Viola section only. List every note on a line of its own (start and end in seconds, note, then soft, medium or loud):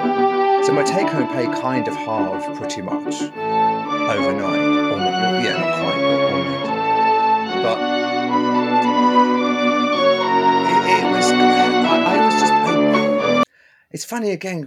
0.02 0.08 B3 soft
0.02 0.08 E4 medium
0.16 0.22 B3 medium
0.30 0.36 B3 medium
0.30 0.36 E4 medium
0.57 0.63 C#4 medium
0.71 0.77 C#4 medium
0.71 0.77 E4 medium
0.86 0.92 C#4 soft
0.86 0.92 E4 soft
1.00 1.06 D4 soft
1.00 1.06 F#4 medium
1.15 1.21 D4 soft
1.15 1.21 F#4 soft
1.30 1.36 D4 soft
1.45 1.50 D4 soft
1.45 1.50 F#4 soft
1.75 1.80 D4 soft
1.89 1.95 D4 medium
1.89 1.95 F#4 soft
2.17 2.23 D4 soft
2.17 2.23 F#4 soft
2.32 2.38 D4 soft
2.32 2.38 F#4 soft
2.47 2.53 D4 soft
2.61 2.67 D4 soft
2.61 2.67 F#4 soft
2.90 2.96 D4 soft
3.05 3.11 D4 soft
3.05 3.11 F#4 medium
3.19 3.25 D4 soft
3.19 3.24 F#4 soft
3.33 3.85 A3 medium
3.89 3.97 D4 medium
4.17 4.25 C#4 medium
4.44 4.99 D4 medium
5.00 5.55 F#4 medium
5.56 5.84 E4 medium
5.84 6.65 C#4 medium
6.66 7.49 A3 medium
7.49 7.77 F#3 medium
7.76 8.27 D4 medium
7.76 8.28 F#4 medium
8.31 8.84 D4 medium
8.31 8.84 F#4 medium
8.85 9.39 D4 medium
8.85 9.39 F#4 medium
9.40 9.94 D4 medium
9.40 9.94 F#4 medium
9.96 11.04 E4 medium
9.96 11.02 F#4 medium
11.05 12.12 D4 medium
11.05 12.11 F#4 medium
12.13 12.21 D4 medium
12.13 12.21 F#4 medium
12.39 12.47 D4 medium
12.39 12.47 F#4 medium
12.67 12.75 D4 medium
12.67 12.75 F#4 medium
12.94 13.02 D4 medium
12.94 13.02 F#4 medium
13.21 13.29 B3 medium
13.21 13.29 G#4 medium